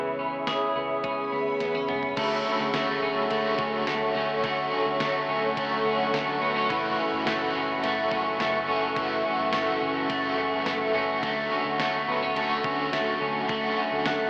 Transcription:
Already playing: picked electric bass C#2, clean electric guitar E3 B3 C#4 G#4, ambient pad G#4 C#5 E5 B5
0.19 clean electric guitar C#4
0.47 clean electric guitar G#4, snare, closed hi-hat
0.76 picked electric bass C#2, clean electric guitar B3
1.04 picked electric bass C#2, clean electric guitar C#4, synth bell G#5, kick, closed hi-hat
1.24 synth bell B5
1.32 picked electric bass D2, clean electric guitar B3
1.60 picked electric bass E2, clean electric guitar B3, snare, closed hi-hat
1.75 clean electric guitar C#4, high tom
1.89 picked electric bass C#2, clean electric guitar B3, mid tom
2.03 floor tom
2.17 picked electric bass D2, overdriven electric guitar D3 F#3 A3 C#4 F#4, clean electric guitar A3, ambient pad A4 C#5 F#5 C#6, synth bell B5, kick, crash, ride
2.36 synth bell E6
2.46 clean electric guitar C#4
2.60 picked electric bass D2
2.73 picked electric bass D2, overdriven electric guitar F#3 A3 C#4 F#4, clean electric guitar A3, snare, ride, tambourine
3.02 picked electric bass D2, clean electric guitar C#4
3.30 picked electric bass D2, overdriven electric guitar D3 F#3 A3 C#4 F#4, clean electric guitar A3, ride
3.59 picked electric bass D2, clean electric guitar C#4, kick
3.87 picked electric bass D2, clean electric guitar A3, snare, ride, tambourine
4.14 picked electric bass D2, overdriven electric guitar A3 C#4 F#4, clean electric guitar C#4
4.43 picked electric bass D2, overdriven electric guitar D3 F#3 A3 C#4 F#4, clean electric guitar A3, kick, ride
4.72 clean electric guitar C#4
4.86 picked electric bass D2
5.00 picked electric bass D2, overdriven electric guitar F#3 A3 C#4 F#4, clean electric guitar A3, snare, ride, tambourine
5.29 picked electric bass D2, clean electric guitar C#4
5.56 picked electric bass D2, overdriven electric guitar D3 F#3 A3 C#4 F#4, clean electric guitar A3, kick, ride
5.85 picked electric bass D2, clean electric guitar C#4
6.13 picked electric bass D2, clean electric guitar A3, snare, ride, tambourine
6.41 picked electric bass D2, overdriven electric guitar A3 C#4 F#4, clean electric guitar B3
6.56 clean electric guitar C#4
6.69 picked electric bass F#1, overdriven electric guitar F#2 C#3 E3 A3 C#4 F#4, clean electric guitar E3, ambient pad A4 E5, synth bell B5, kick, ride
6.99 clean electric guitar C#4
7.12 picked electric bass F#1
7.25 picked electric bass F#1, overdriven electric guitar E3 A3 C#4 F#4, clean electric guitar A3, snare, ride, tambourine
7.55 picked electric bass F#1, clean electric guitar C#4
7.82 picked electric bass F#1, overdriven electric guitar F#2 C#3 E3 A3 C#4 F#4, clean electric guitar A3, ride
8.12 picked electric bass F#1, clean electric guitar C#4, kick
8.40 picked electric bass F#1, clean electric guitar A3, snare, ride, tambourine
8.67 picked electric bass F#1, overdriven electric guitar E3 A3 C#4 F#4, clean electric guitar C#4
8.96 picked electric bass F#1, overdriven electric guitar F#2 C#3 E3 A3 C#4 F#4, clean electric guitar E3, kick, ride
9.25 clean electric guitar C#4
9.39 picked electric bass F#1
9.52 picked electric bass F#1, overdriven electric guitar E3 A3 C#4 F#4, clean electric guitar A3, snare, ride, tambourine
9.81 picked electric bass F#1, clean electric guitar C#4
10.09 picked electric bass F#1, overdriven electric guitar F#2 C#3 E3 A3 C#4 F#4, clean electric guitar A3, kick, ride
10.38 picked electric bass F#1, clean electric guitar C#4
10.66 picked electric bass F#1, clean electric guitar A3, snare, ride, tambourine
10.93 picked electric bass F#1, overdriven electric guitar E3 A3 C#4 F#4, clean electric guitar C#4
11.22 picked electric bass D2, overdriven electric guitar D3 F#3 A3 C#4 F#4, clean electric guitar A3, ambient pad A4 F#5, kick, ride
11.52 clean electric guitar C#4
11.65 picked electric bass D2
11.78 picked electric bass D2, overdriven electric guitar F#3 A3 C#4 F#4, clean electric guitar A3, snare, ride, tambourine
12.08 picked electric bass D2, clean electric guitar B3
12.23 clean electric guitar C#4
12.34 picked electric bass D2, overdriven electric guitar D3 F#3 A3, clean electric guitar A3, ride
12.39 overdriven electric guitar C#4 F#4
12.64 picked electric bass D2, clean electric guitar C#4, kick
12.93 picked electric bass D2, clean electric guitar A3, snare, ride, tambourine
13.21 picked electric bass D2, clean electric guitar C#4
13.48 picked electric bass D2, overdriven electric guitar D3 F#3 A3, clean electric guitar A3, ambient pad D6, kick, ride
13.52 overdriven electric guitar C#4 F#4
13.78 clean electric guitar C#4
13.92 picked electric bass D2
14.06 picked electric bass D2, clean electric guitar A3, synth bell F#6, snare, ride, tambourine

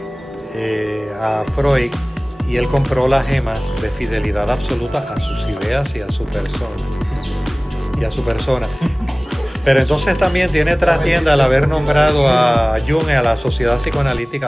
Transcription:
Already playing: ambient pad A3 D4 G4 B4, analog synth pad G4 B4 D5 A5
1.47 wobble bass F#1, analog synth pad F#4, kick, closed hi-hat, crash, shaker
1.61 wobble bass A1
1.71 open hi-hat, shaker
1.84 closed hi-hat, shaker
1.94 kick, snare, closed hi-hat, shaker
2.01 analog synth pad A4
2.08 shaker
2.16 analog synth pad C#5, finger snap, kick, open hi-hat, shaker
2.31 closed hi-hat, shaker
2.40 kick, closed hi-hat, shaker
2.53 wobble bass F#1, closed hi-hat
2.63 digital synth lead B4, open hi-hat, shaker
2.77 finger snap, closed hi-hat, shaker
2.86 wobble bass A1, kick, snare, closed hi-hat, shaker
2.93 analog synth pad A5
3.00 closed hi-hat, shaker
3.09 wobble bass F#1, open hi-hat, shaker
3.23 closed hi-hat, shaker
3.32 kick, closed hi-hat, shaker
3.55 wobble bass F#1, digital synth lead B4, open hi-hat, shaker
3.69 digital synth lead B4, closed hi-hat, shaker
3.78 digital synth lead B4, kick, snare, closed hi-hat, shaker
3.93 shaker
4.01 wobble bass F#1, open hi-hat, shaker
4.15 closed hi-hat, shaker
4.24 kick, closed hi-hat, shaker
4.38 wobble bass F#1, closed hi-hat
4.47 open hi-hat, shaker
4.61 closed hi-hat, shaker
4.70 wobble bass A1, kick, snare, closed hi-hat, shaker
4.84 digital synth lead E5, closed hi-hat, shaker
4.93 open hi-hat, shaker
5.07 closed hi-hat, shaker
5.16 wobble bass F#1, kick, closed hi-hat, shaker
5.30 wobble bass A1
5.40 open hi-hat, shaker
5.53 closed hi-hat, shaker
5.63 kick, snare, closed hi-hat, shaker
5.75 analog synth pad B4, shaker
5.86 finger snap, kick, open hi-hat, shaker
5.91 analog synth pad B5
6.00 closed hi-hat, shaker
6.09 kick, closed hi-hat, shaker
6.23 wobble bass F#1, closed hi-hat
6.32 open hi-hat, shaker
6.46 finger snap, closed hi-hat, shaker
6.55 wobble bass A1, kick, snare, closed hi-hat, shaker
6.69 closed hi-hat, shaker
6.78 wobble bass F#1, open hi-hat, shaker
6.92 closed hi-hat, shaker
7.01 kick, closed hi-hat, shaker
7.24 wobble bass F#1, open hi-hat, shaker
7.38 closed hi-hat, shaker
7.47 kick, snare, closed hi-hat, shaker
7.62 shaker
7.70 wobble bass F#1, open hi-hat, shaker
7.84 closed hi-hat, shaker
7.94 kick, closed hi-hat, shaker
8.07 closed hi-hat
8.17 wobble bass A1, open hi-hat, shaker
8.30 finger snap, closed hi-hat, shaker
8.40 kick, snare, closed hi-hat, shaker
8.53 wobble bass F#1, closed hi-hat, shaker
8.63 open hi-hat, shaker
8.77 closed hi-hat, shaker
8.86 wobble bass G1, analog synth pad G4, kick, closed hi-hat, shaker
9.00 fm bass B1
9.09 open hi-hat, shaker
9.20 analog synth pad A5, closed hi-hat, shaker
9.27 analog synth pad D5
9.32 kick, snare, closed hi-hat, shaker
9.47 shaker
9.55 finger snap, kick, open hi-hat, shaker
9.69 closed hi-hat, shaker
9.78 kick, closed hi-hat, shaker
9.92 wobble bass G1, closed hi-hat
10.01 digital synth lead B4, open hi-hat, shaker
10.15 finger snap, closed hi-hat, shaker
10.24 wobble bass B1, kick, snare, closed hi-hat, shaker
10.38 closed hi-hat, shaker
10.47 fm bass G1, open hi-hat, shaker
10.61 closed hi-hat, shaker
10.71 kick, closed hi-hat, shaker
10.94 wobble bass G1, digital synth lead B4, open hi-hat, shaker
11.08 closed hi-hat, shaker
11.17 kick, snare, closed hi-hat, shaker
11.31 shaker
11.40 wobble bass G1, open hi-hat, shaker
11.54 closed hi-hat, shaker
11.63 kick, closed hi-hat, shaker
11.76 wobble bass G1, digital synth lead A4, closed hi-hat
11.86 open hi-hat, shaker
12.00 closed hi-hat, shaker
12.09 wobble bass B1, kick, snare, closed hi-hat, shaker
12.23 closed hi-hat, shaker
12.32 open hi-hat, shaker
12.46 closed hi-hat, shaker
12.55 wobble bass G1, kick, closed hi-hat, shaker
12.69 fm bass B1
12.78 open hi-hat, shaker
12.92 closed hi-hat, shaker
13.01 kick, snare, closed hi-hat, shaker
13.16 shaker
13.24 finger snap, kick, open hi-hat, shaker
13.38 closed hi-hat, shaker
13.47 kick, closed hi-hat, shaker
13.61 wobble bass G1, closed hi-hat
13.70 open hi-hat, shaker
13.84 finger snap, closed hi-hat, shaker
13.93 wobble bass B1, kick, snare, closed hi-hat, shaker
14.07 closed hi-hat, shaker

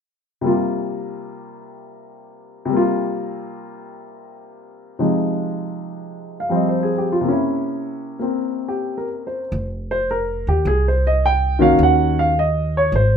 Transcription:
0.41 grand piano C3 G3 A#3
0.47 grand piano F4
2.65 grand piano C3 G3
2.73 grand piano A#3 F4
4.99 grand piano C3 F3 G#3 D#4
6.40 grand piano F5
6.49 grand piano F3 G3 C4
6.55 grand piano D#5
6.69 grand piano C5
6.83 grand piano G#4
6.98 grand piano G4
7.12 grand piano F4
7.21 grand piano C3 A#3
7.28 grand piano C#4 E4
8.19 grand piano A#3 C4
8.68 grand piano G4
8.98 grand piano A#4
9.27 grand piano C5
9.52 upright bass F1
9.91 grand piano C5
10.11 grand piano A#4
10.47 upright bass D#2, grand piano G4
10.65 upright bass C2, grand piano G#4
10.88 grand piano C5
11.07 grand piano D#5
11.26 grand piano G5
11.59 grand piano D#3 A#3 C#4 F#4 F5
11.79 upright bass D#2
11.83 grand piano F#5
12.19 grand piano F5
12.39 grand piano D#5
12.77 grand piano C#5
12.92 upright bass G#1, grand piano C5

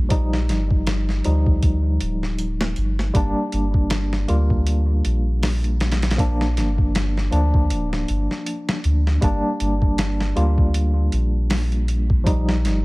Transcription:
Already playing: sub bass A#1, tine electric piano G3 A#3 F4
0.09 tine electric piano F3 G3 D#4, kick, closed hi-hat
0.33 snare
0.49 sub bass G1, snare, closed hi-hat
0.71 kick
0.87 snare, closed hi-hat
1.09 snare
1.24 sub bass D2, tine electric piano F3 G3 D#4, closed hi-hat
1.46 kick
1.63 kick, closed hi-hat
2.00 sub bass D1, closed hi-hat
2.23 snare
2.39 closed hi-hat
2.61 snare
2.76 sub bass G1, closed hi-hat
2.99 snare
3.13 sub bass G1, tine electric piano G3 A#3 D4, kick, closed hi-hat
3.52 sub bass G1, closed hi-hat
3.74 kick
3.90 snare, closed hi-hat
4.13 snare
4.28 sub bass D2, tine electric piano G3 A#3 F4, closed hi-hat
4.50 kick
4.67 closed hi-hat
5.05 sub bass A#1, closed hi-hat
5.43 snare, open hi-hat
5.64 closed hi-hat
5.80 snare, closed hi-hat
5.92 snare, closed hi-hat
6.02 snare, closed hi-hat
6.11 snare, closed hi-hat
6.17 tine electric piano F3 A#3 D4, kick, closed hi-hat
6.41 snare
6.57 sub bass G1, snare, closed hi-hat
6.78 kick
6.95 snare, closed hi-hat
7.17 snare
7.31 sub bass D2, tine electric piano F3 A#3 D4, closed hi-hat
7.54 kick
7.70 sub bass D1, closed hi-hat
7.93 snare
8.08 sub bass G1, closed hi-hat
8.31 snare
8.46 closed hi-hat
8.69 snare
8.84 sub bass D2, closed hi-hat
9.07 snare
9.21 sub bass G1, tine electric piano G3 A#3 D4, kick, closed hi-hat
9.60 sub bass G1, closed hi-hat
9.82 kick
9.98 snare, closed hi-hat
10.20 snare
10.35 sub bass D2, tine electric piano G3 A#3 F4, closed hi-hat
10.58 kick
10.74 closed hi-hat
11.12 sub bass A#1, closed hi-hat
11.50 snare, open hi-hat
11.72 closed hi-hat
11.88 closed hi-hat
12.10 kick
12.24 tine electric piano F3 G3 D#4, kick, closed hi-hat
12.49 snare
12.64 sub bass G1, snare, closed hi-hat

